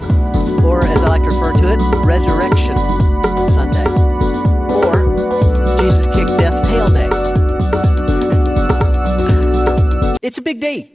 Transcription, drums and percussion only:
0.10 kick loud
0.10 tambourine soft
0.24 djembe tone medium
0.34 tambourine medium
0.46 tambourine medium
0.46 high conga medium
0.46 djembe tone medium
0.58 kick loud
0.58 tambourine soft
0.58 high conga medium
0.72 djembe tone medium
0.81 tambourine loud
0.81 djembe slap loud
0.81 high conga medium
0.81 low conga medium
0.95 cross-stick medium
0.95 tambourine medium
0.95 djembe slap loud
0.95 high conga loud
0.95 djembe tone medium
1.06 kick loud
1.06 cross-stick medium
1.06 tambourine soft
1.21 djembe tone medium
1.30 tambourine medium
1.30 low conga loud
1.44 tambourine medium
1.44 djembe slap medium
1.44 djembe tone medium
1.55 kick loud
1.55 tambourine soft
1.69 djembe tone medium
1.79 tambourine medium
1.79 low conga medium
1.92 cross-stick medium
1.92 tambourine medium
1.92 djembe slap medium
1.92 high conga medium
1.92 djembe tone loud
2.03 kick loud
2.03 tambourine soft
2.17 djembe tone loud
2.28 tambourine loud
2.40 tambourine soft
2.40 djembe tone medium
2.40 high conga medium
2.52 kick loud
2.52 cross-stick medium
2.52 tambourine soft
2.52 djembe bass medium
2.65 high conga medium
2.65 djembe tone medium
2.76 tambourine medium
2.76 djembe slap loud
2.76 high conga medium
2.76 low conga medium
2.89 tambourine medium
2.89 djembe tone medium
2.89 low conga loud
3.00 kick loud
3.00 tambourine soft
3.00 djembe bass medium
3.13 djembe tone medium
3.24 cross-stick medium
3.24 tambourine medium
3.37 tambourine medium
3.37 djembe slap medium
3.37 djembe tone medium
3.48 kick loud
3.48 tambourine soft
3.61 djembe tone medium
3.72 kick medium
3.72 tambourine medium
3.72 low conga medium
3.85 cross-stick medium
3.85 tambourine medium
3.85 djembe slap medium
3.85 djembe tone medium
3.85 djembe bass medium
3.97 kick loud
3.97 tambourine soft
4.10 djembe tone medium
4.20 tambourine medium
4.20 low conga medium
4.33 tambourine medium
4.33 djembe tone medium
4.33 high conga medium
4.45 kick loud
4.45 tambourine soft
4.45 high conga medium
4.58 djembe tone medium
4.69 tambourine medium
4.69 djembe slap loud
4.69 high conga medium
4.69 low conga medium
4.83 cross-stick medium
4.83 tambourine soft
4.83 djembe slap loud
4.83 high conga medium
4.83 djembe tone medium
4.93 kick loud
4.93 cross-stick medium
4.93 tambourine soft
5.07 djembe tone medium
5.17 tambourine loud
5.17 low conga loud
5.31 tambourine medium
5.31 djembe slap medium
5.31 djembe tone medium
5.42 kick loud
5.42 closed hi-hat medium
5.42 tambourine soft
5.55 closed hi-hat soft
5.55 djembe tone medium
5.66 tambourine medium
5.66 low conga medium
5.79 cross-stick medium
5.79 tambourine medium
5.79 djembe slap medium
5.79 high conga medium
5.79 djembe tone medium
5.90 kick loud
5.90 closed hi-hat medium
5.90 tambourine soft
6.03 closed hi-hat soft
6.03 djembe tone medium
6.14 tambourine medium
6.27 closed hi-hat soft
6.27 tambourine medium
6.27 high conga medium
6.27 djembe tone medium
6.39 kick loud
6.39 cross-stick medium
6.39 closed hi-hat medium
6.39 tambourine soft
6.39 djembe bass medium
6.52 closed hi-hat soft
6.52 djembe tone medium
6.52 high conga medium
6.63 tambourine medium
6.63 djembe slap medium
6.63 high conga medium
6.63 low conga medium
6.76 tambourine medium
6.76 djembe tone medium
6.76 low conga medium
6.87 kick loud
6.87 closed hi-hat medium
6.87 tambourine soft
6.87 djembe bass medium
7.00 closed hi-hat soft
7.00 djembe tone medium
7.11 cross-stick medium
7.11 tambourine medium
7.24 closed hi-hat soft
7.24 tambourine soft
7.24 djembe slap medium
7.24 djembe tone medium
7.36 kick loud
7.36 closed hi-hat medium
7.36 tambourine soft
7.49 closed hi-hat soft
7.49 djembe tone medium
7.60 kick medium
7.60 tambourine medium
7.60 low conga medium
7.73 cross-stick medium
7.73 tambourine medium
7.73 djembe slap medium
7.73 djembe tone medium
7.73 djembe bass medium
7.84 kick loud
7.84 closed hi-hat medium
7.84 tambourine soft
7.97 closed hi-hat soft
7.97 djembe tone medium
8.08 tambourine medium
8.21 closed hi-hat soft
8.21 tambourine soft
8.21 djembe tone medium
8.21 high conga medium
8.32 kick loud
8.32 closed hi-hat medium
8.32 tambourine soft
8.32 high conga medium
8.46 closed hi-hat soft
8.46 djembe tone medium
8.56 tambourine medium
8.56 djembe slap medium
8.56 high conga medium
8.56 low conga medium
8.69 cross-stick medium
8.69 tambourine soft
8.69 djembe slap loud
8.69 high conga medium
8.69 djembe tone medium
8.81 kick loud
8.81 cross-stick medium
8.81 closed hi-hat medium
8.81 tambourine soft
8.94 closed hi-hat soft
8.94 djembe tone medium
9.05 tambourine medium
9.05 low conga medium
9.18 closed hi-hat soft
9.18 tambourine medium
9.18 djembe slap medium
9.18 djembe tone medium
9.29 kick loud
9.29 closed hi-hat medium
9.29 tambourine soft
9.43 closed hi-hat soft
9.43 djembe tone medium
9.54 tambourine medium
9.54 low conga medium
9.66 cross-stick medium
9.66 tambourine soft
9.66 djembe slap medium
9.66 high conga medium
9.66 djembe tone medium
9.77 kick loud
9.77 closed hi-hat medium
9.77 tambourine soft
9.91 closed hi-hat soft
9.91 djembe tone medium
10.02 tambourine medium
10.14 high conga medium

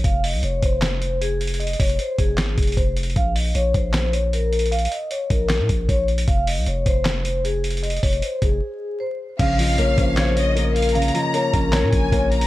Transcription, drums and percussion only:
0.04 kick loud
0.04 closed hi-hat medium
0.24 open hi-hat medium
0.43 closed hi-hat medium
0.63 kick medium
0.63 closed hi-hat medium
0.81 snare loud
0.81 clap medium
0.81 closed hi-hat medium
1.02 closed hi-hat medium
1.22 closed hi-hat medium
1.41 closed hi-hat medium
1.47 closed hi-hat medium
1.54 closed hi-hat medium
1.60 closed hi-hat medium
1.67 closed hi-hat medium
1.73 closed hi-hat medium
1.80 kick medium
1.80 closed hi-hat soft
1.80 open hi-hat medium
1.90 closed hi-hat medium
1.99 closed hi-hat medium
2.19 kick medium
2.19 closed hi-hat medium
2.37 snare loud
2.37 clap medium
2.37 closed hi-hat medium
2.58 kick medium
2.58 closed hi-hat medium
2.63 closed hi-hat medium
2.67 closed hi-hat medium
2.72 closed hi-hat medium
2.77 kick medium
2.77 closed hi-hat medium
2.97 closed hi-hat medium
3.03 closed hi-hat medium
3.10 closed hi-hat soft
3.16 kick loud
3.16 closed hi-hat medium
3.36 open hi-hat medium
3.55 closed hi-hat medium
3.74 kick loud
3.74 closed hi-hat medium
3.93 snare loud
3.93 clap medium
3.93 closed hi-hat medium
4.13 closed hi-hat medium
4.33 closed hi-hat medium
4.53 closed hi-hat medium
4.59 closed hi-hat medium
4.66 closed hi-hat medium
4.72 closed hi-hat medium
4.79 closed hi-hat medium
4.85 closed hi-hat medium
4.92 closed hi-hat medium
5.11 closed hi-hat medium
5.30 kick loud
5.30 closed hi-hat medium
5.49 snare loud
5.49 clap medium
5.49 closed hi-hat medium
5.69 kick loud
5.69 closed hi-hat medium
5.89 kick medium
5.89 closed hi-hat medium
6.08 closed hi-hat medium
6.18 closed hi-hat medium
6.28 kick loud
6.28 closed hi-hat medium
6.47 open hi-hat medium
6.66 closed hi-hat medium
6.86 kick medium
6.86 closed hi-hat medium
7.05 snare loud
7.05 clap medium
7.05 closed hi-hat medium
7.25 closed hi-hat medium
7.45 closed hi-hat medium
7.64 closed hi-hat medium
7.71 closed hi-hat medium
7.77 closed hi-hat medium
7.84 closed hi-hat medium
7.90 closed hi-hat medium
7.97 closed hi-hat medium
8.03 kick loud
8.03 closed hi-hat soft
8.03 open hi-hat medium
8.13 closed hi-hat medium
8.22 closed hi-hat medium
8.42 kick medium
8.42 closed hi-hat medium
9.39 kick loud
9.39 closed hi-hat medium
9.39 crash loud
9.59 open hi-hat medium
9.78 closed hi-hat medium
9.98 kick loud
9.98 closed hi-hat medium
10.17 snare loud
10.17 clap medium
10.17 closed hi-hat medium
10.37 closed hi-hat medium
10.57 closed hi-hat medium
10.76 closed hi-hat medium
10.82 closed hi-hat medium
10.89 closed hi-hat medium
10.95 closed hi-hat medium
11.02 closed hi-hat medium
11.08 closed hi-hat medium
11.15 closed hi-hat medium
11.34 closed hi-hat medium
11.54 kick loud
11.54 closed hi-hat medium
11.72 snare loud
11.72 clap medium
11.72 closed hi-hat medium
11.93 kick loud
11.93 closed hi-hat medium
12.12 kick medium
12.12 closed hi-hat medium
12.32 closed hi-hat medium
12.41 closed hi-hat medium

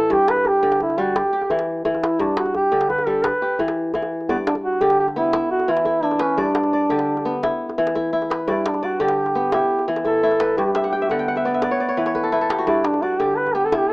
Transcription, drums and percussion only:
0.10 djembe bass medium
0.28 djembe slap medium
0.36 djembe tone soft
0.45 djembe bass medium
0.63 djembe slap soft
0.72 djembe slap soft
0.80 djembe bass medium
0.90 djembe tone soft
0.99 djembe slap soft
1.16 djembe slap medium
1.16 djembe bass medium
1.42 djembe tone soft
1.50 djembe bass medium
1.59 djembe slap soft
1.85 djembe bass medium
1.95 djembe tone soft
2.03 djembe slap medium
2.20 djembe slap soft
2.20 djembe bass medium
2.37 djembe slap medium
2.46 djembe slap soft
2.46 djembe tone soft
2.55 djembe slap soft
2.55 djembe bass medium
2.72 djembe slap soft
2.81 djembe slap medium
2.90 djembe slap soft
2.90 djembe bass medium
2.98 djembe tone soft
3.24 djembe slap medium
3.24 djembe bass medium
3.59 djembe bass medium
3.68 djembe slap medium
3.94 djembe slap soft
3.94 djembe bass medium
4.02 djembe tone medium
4.21 djembe slap soft
4.29 djembe bass medium
4.47 djembe slap medium
4.55 djembe slap soft
4.55 djembe tone soft
4.73 djembe slap soft
4.81 djembe bass medium
4.90 djembe slap soft
5.08 djembe tone soft
5.33 djembe slap medium
5.33 djembe bass medium
5.51 djembe slap soft
5.59 djembe tone soft
5.77 djembe slap soft
5.85 djembe bass medium
6.11 djembe tone soft
6.19 djembe slap medium
6.29 djembe slap soft
6.38 djembe bass medium
6.55 djembe slap medium
6.63 djembe slap soft
6.63 djembe tone soft
6.81 djembe slap soft
6.90 djembe bass medium
6.99 djembe slap soft
7.17 djembe tone soft
7.43 djembe slap medium
7.43 djembe bass medium
7.61 djembe slap soft
7.69 djembe tone soft
7.87 djembe slap soft
7.95 djembe bass medium
8.22 djembe tone soft
8.31 djembe slap medium
8.40 djembe slap soft
8.48 djembe bass medium
8.66 djembe slap medium
8.74 djembe slap soft
8.74 djembe tone soft
8.92 djembe slap soft
9.00 djembe bass medium
9.08 djembe slap soft
9.26 djembe tone soft
9.52 djembe slap medium
9.52 djembe bass medium
9.70 djembe slap soft
9.79 djembe tone soft
9.96 djembe slap soft
10.05 djembe bass medium
10.31 djembe tone soft
10.40 djembe slap medium
10.49 djembe slap soft
10.57 djembe slap soft
10.57 djembe bass medium
10.75 djembe slap medium
10.83 djembe tone soft
11.10 djembe slap soft
11.10 djembe bass medium
11.36 djembe tone soft
11.62 djembe slap medium
11.62 djembe bass medium
11.89 djembe slap soft
12.06 djembe slap soft
12.15 djembe bass medium
12.24 djembe slap soft
12.41 djembe slap soft
12.41 djembe tone soft
12.50 djembe slap medium
12.59 djembe slap soft
12.67 djembe bass medium
12.84 djembe slap medium
12.94 djembe slap soft
12.94 djembe tone soft
13.12 djembe slap soft
13.20 djembe bass medium
13.46 djembe tone soft
13.72 djembe slap medium
13.72 djembe bass medium
13.90 djembe slap soft

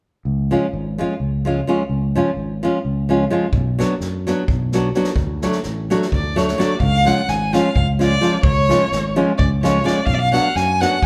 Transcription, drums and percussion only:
3.53 kick medium
3.79 snare soft
4.00 snare soft
4.26 snare soft
4.48 kick medium
4.72 snare soft
4.94 snare soft
5.04 snare soft
5.16 kick medium
5.41 snare soft
5.52 snare soft
5.63 snare soft
5.90 snare soft
6.02 snare soft
6.12 kick medium
6.37 snare soft
6.48 snare soft
6.60 snare soft
6.80 kick medium
7.06 snare soft
7.28 snare soft
7.53 snare soft
7.76 kick medium
8.00 snare soft
8.22 snare soft
8.43 kick loud
8.69 snare soft
8.92 snare soft
9.39 kick medium
9.64 snare soft
9.87 snare soft
10.07 kick medium
10.33 snare soft
10.56 snare soft
10.81 snare soft

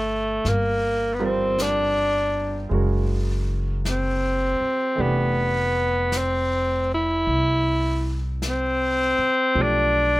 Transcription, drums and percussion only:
0.45 brush sweep soft
0.45 snare soft
1.59 brush sweep soft
1.59 snare soft
1.59 hi-hat pedal soft
2.72 brush sweep soft
3.85 brush sweep soft
3.85 snare soft
3.85 hi-hat pedal soft
4.98 brush sweep soft
6.12 brush sweep soft
6.12 snare soft
6.12 hi-hat pedal soft
7.27 brush sweep soft
8.42 brush sweep soft
8.42 snare soft
8.42 hi-hat pedal soft
9.56 brush sweep soft

